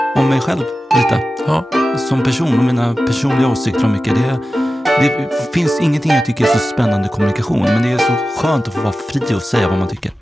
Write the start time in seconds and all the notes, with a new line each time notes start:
Already playing: D4 F4 A#4 C5 A5
0.16 D4 F4 G4 A#4
0.60 D4 F4 A#4
0.91 D4 F4 G4 A#4 G5
0.95 A#4
1.39 D4 F4 A#4
1.72 C4 E4 G4 A#4 E5
2.18 C4 E4 A#4
2.50 C4 E4 G4 A#4
2.97 C4 E4 A#4
3.29 C4 E4 G4 A#4
3.74 C4 E4 A#4
4.09 C4 E4 G4 A#4
4.53 C4 E4 A#4
4.85 D4 F#4 A4 D5 F#5
5.31 D4 F#4 D5
5.65 D4 F#4 A4 D5
6.08 D4 A#4 D5 G5
6.41 D4 F#4 A4 D5 F#5
6.85 D4 F#4 D5
7.19 D4 F#4 A4 D5
7.63 D4 F#4 D5
7.68 F#4
7.98 D4 F4 G4 A#4 G5
8.43 D4 F4 A#4
8.75 D4 F4 G4 A#4
9.21 D4 F4 A#4
9.54 D4 F4 G4 A#4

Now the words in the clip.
om mig själv lite. Ja. Som person och mina personliga åsikter om mycket. Det, det finns ingenting jag tycker är så spännande kommunikation, men det är så skönt att få vara fri och säga vad man tycker.